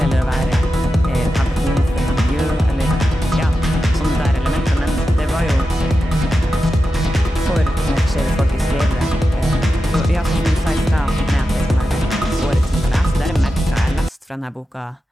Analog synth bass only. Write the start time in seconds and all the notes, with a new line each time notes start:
0.01 F1
0.22 E1
0.32 E1
0.42 E1
0.63 E1
0.73 E1
0.84 E1
1.04 E1
1.15 E1
1.25 E1
1.46 E1
1.56 E1
1.67 E1
1.87 E1
1.98 E1
2.08 E1
2.29 E1
2.39 E2
2.49 E1
2.70 E1
2.80 E1
2.91 E1
3.11 F1
3.22 F1
3.32 F1
3.53 E1
3.63 E1
3.73 E1
3.94 E1
4.05 E1
4.15 E1
4.36 E1
4.46 E1
4.56 E1
4.77 E1
4.87 E1
4.98 E1
5.18 E1
5.29 B1
5.39 F1
5.60 E1
5.70 E1
5.80 E1
6.01 E1
6.11 E1
6.22 E1
6.42 F1
6.53 F1
6.63 F1
6.84 E1
6.94 E1
7.04 E1
7.25 E1
7.36 E1
7.46 E1
7.67 E1
7.77 E1
7.87 E1
8.08 E1
8.18 E1
8.29 E1
8.49 E1
8.60 E1
8.70 E1
8.91 E1
9.01 E2
9.11 E1
9.32 E1
9.42 E1
9.53 E1
9.73 F1
9.84 F1
9.94 F1
10.15 E1
10.25 E1
10.35 E1
10.56 E1
10.67 E1
10.77 E1
10.98 E1
11.08 E1
11.18 E1
11.39 E1
11.49 E1
11.60 E1
11.80 E1
11.91 B1
12.01 F1
12.22 E1
12.32 E1
12.42 E1
12.63 E1
12.73 E1
12.84 E1
13.05 F1
13.15 F1
13.25 F1
13.46 E1
13.56 E1
13.67 E1
13.87 E1
13.98 E1